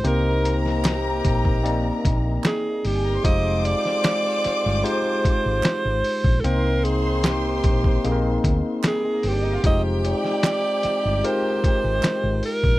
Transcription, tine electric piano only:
X:1
M:4/4
L:1/16
Q:1/4=75
K:Cm
V:1 name="Tine electric piano"
[B,CEGc]6- [B,CEGc] z [B,CEdg]6- [B,CEdg] z | [A,EFGc]6- [A,EFGc] z [A,EFGc]6- [A,EFGc] z | [B,CEcg]6- [B,CEcg] z [B,CEABg]6- [B,CEABg] z | [A,EFGc]6- [A,EFGc] z [A,EFGB]6- [A,EFGB] z |]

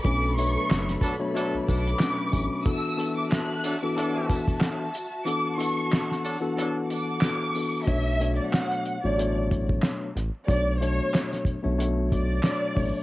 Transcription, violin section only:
X:1
M:4/4
L:1/16
Q:"Swing 16ths" 1/4=92
K:Bm
V:1 name="Violin section"
d'2 c'3 z4 z d'6 | e'3 d' f'3 d'2 z6 z | d'2 c'3 z4 z d'6 | e3 d f3 d2 z6 z |
d2 c3 z4 z d6 |]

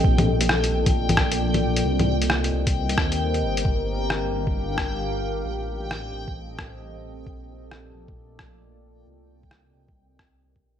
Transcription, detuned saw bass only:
X:1
M:4/4
L:1/8
Q:"Swing 16ths" 1/4=133
K:Bb
V:1 name="Detuned saw bass" clef=bass
B,,,3 B,,,4- B,,, | C,,3 C,,2 E,,2 G,,, | G,,,3 G,,,4- G,,, | A,,,3 A,,,4 A,,, |
B,,,3 B,,,4- B,,, | C,,3 C,,4 B,,, |]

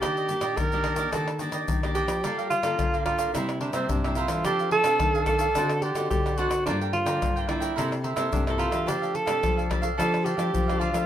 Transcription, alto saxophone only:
X:1
M:4/4
L:1/16
Q:1/4=108
K:F
V:1 name="Alto saxophone"
G4 B4 A2 z4 G2- | G2 F4 F2 E2 D C D2 F2 | G2 A4 A4 G2 G2 ^F2 | D2 F4 E4 z2 D2 F2 |
G2 A4 z2 A2 G4 F2 |]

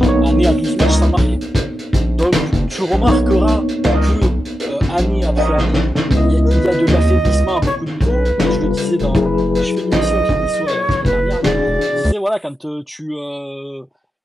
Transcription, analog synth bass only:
X:1
M:4/4
L:1/16
Q:"Swing 16ths" 1/4=79
K:B
V:1 name="Analog synth bass" clef=bass
B,,,3 z C,,2 B,,, z3 A,,,2 F,,, F,,, z A,,, | B,,,3 z C,,2 B,,, z3 A,,,4- A,,, z | C,,3 z D,,2 C,, z3 B,,,2 =G,,, G,,, z =F,,, | F,,,3 z A,,,2 G,,, z3 F,,,2 E,,, E,,, z =D,, |]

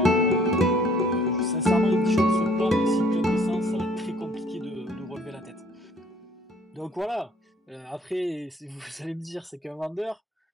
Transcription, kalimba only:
X:1
M:3/4
L:1/16
Q:1/4=112
K:F#m
V:1 name="Kalimba"
B,2 F B, F2 B, F B, F B,2 | A,2 F A, F2 A, A C A A,2 | A,2 F A, F2 A, A C A A,2 | B,2 F B, F2 B, F B, F B,2 |
A,2 F A, F2 A, A C A A,2 |]
V:2 name="Kalimba" clef=bass
z12 | F,12 | F,12 | F,12 |
F,12 |]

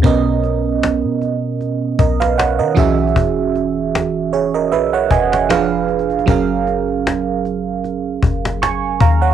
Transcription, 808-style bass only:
X:1
M:4/4
L:1/16
Q:"Swing 16ths" 1/4=77
K:F#
V:1 name="808-style bass" clef=bass
B,,,4- B,,, B,,4- B,, B,,,3 D, B,,,2 | =E,,,8 B,,,2 ^E,,,6 | F,,,8- F,,,2 F,,,3 E,,, D,,2 |]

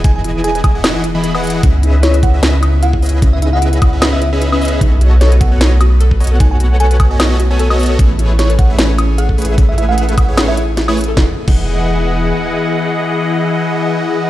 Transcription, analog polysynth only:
X:1
M:4/4
L:1/16
Q:"Swing 16ths" 1/4=151
K:E
V:1 name="Analog polysynth"
[E,EGdg]6- [E,EGdg] [E,EGdf]3 z [E,EGdb]2 [E,EGdf]3 | z6 z [CGBde] [CGBde] z4 z [CGBde] [CGBde]- | [CGBde]6- [CGBde] [CGBde]3 z [CGBde]2 [CGBde]3 | [B,Fcd]6- [B,Fcd] [B,FAcf] [B,FAcd] z4 z [B,FAcd] [B,FAcf]- |
[B,FAcf]6- [B,FAcf] [B,FAcd]3 z [B,FAcg]2 [B,FAcd]3 | [EB]6- [EB] [A,EGBe] [A,EGBc] z4 z [A,EGBc] [A,EGBe]- | [A,EGBe]6- [A,EGBe] [A,EGBc]3 z3 [A,EGBc] z2 | [E,EGdf] z2 [E,EGdf]12- [E,EGdf]- |
[E,EGdf]16 |]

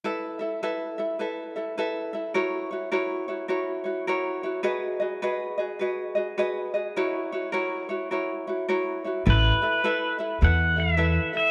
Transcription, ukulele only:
X:1
M:4/4
L:1/8
Q:"Swing" 1/4=104
K:A
V:1 name="Ukulele"
[EABe] [EAe] [EABe] [EAe] [EABe] [EAe] [EABe] [EAe] | [EF^Ac] [EFc] [EFAc] [EFc] [EFAc] [EFc] [EFAc] [EFc] | [FGB^d] [FGd] [FGBd] [FGd] [FGBd] [FGd] [FGBd] [FGd] | [EF^Ac] [EFc] [EFAc] [EFc] [EFAc] [EFc] [EFAc] [EFc] |
[EABe] [EAe] [EABe] [EAe] [EABe] [EAe] [EABe] [EAe] |]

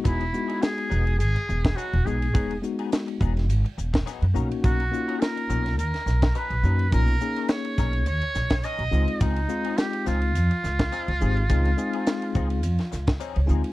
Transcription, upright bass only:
X:1
M:4/4
L:1/16
Q:"Swing 16ths" 1/4=105
K:Db
V:1 name="Upright bass" clef=bass
=E,,,2 z4 E,,,2 ^G,,, z E,,,2 z E,,, =B,,,2 | =E,,,2 z4 E,,,2 ^G,,, z E,,,2 z ^F,, _C,, z | _C,,2 z4 C,,2 E,, z C,,2 z C,, G,,2 | _C,,2 z4 C,,2 E,, z C,,2 z C,, D,, z |
D,,2 z4 D,,2 F,, z D,,2 z D,, A,,,2 | D,,2 z4 D,,2 F,, z D,,2 z D,, =D,, z |]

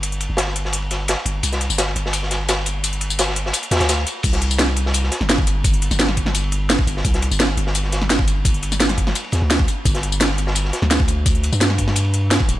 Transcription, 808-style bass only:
X:1
M:4/4
L:1/16
Q:1/4=171
K:Clyd
V:1 name="808-style bass" clef=bass
G,,,3 G,,,8- G,,,2 z G,,,2 | C,,3 G,,,3 G,,,8- G,,,2- | G,,,8 z2 E,, D,,3 z2 | C,,8- C,,2 z G,,,4- G,,,- |
G,,,3 G,,,8- G,,,2 z G,,,2 | C,,3 G,,,3 G,,,8- G,,,2- | G,,,8 z2 E,, D,,3 z2 | G,,,8- G,,,2 z D,,4- D,,- |
D,,3 G,,8- G,,2 z D,,,2 |]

